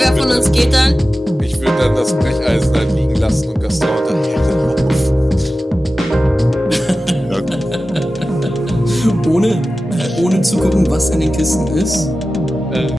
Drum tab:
HH |----------------|----------------|----------------|x--xx-xxx-xxx-xx|
SH |xx-xxx-xxx-xxx-x|xx-xxx-xxx-xxx-x|xx-xxx-xxx-xxx-x|----------------|
SD |----o-------o---|----o-------o---|----o-------o---|----------------|
T2 |o--o--o--o--o--o|--o--o--o--o--o-|-o--o--o--o--o--|-o--o--o--o--o--|
BD |o------o--oo----|o------o--oo----|o------o--oo----|----------------|

HH |x--xx-xxx-xxx-xx|x--xx-xxx-xxx-xx|
SH |----------------|----------------|
SD |----------------|----------------|
T2 |o--o--o--o--o--o|--o--o--o--o--o-|
BD |----------------|----------------|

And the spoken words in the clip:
wer von dann- uns geht dann? Ich würde dann das Brecheisen halt liegen lassen und Gaston hinterherlaufen. Ja, ohne, äh, ohne zu gucken, was in den Kisten ist. Äh,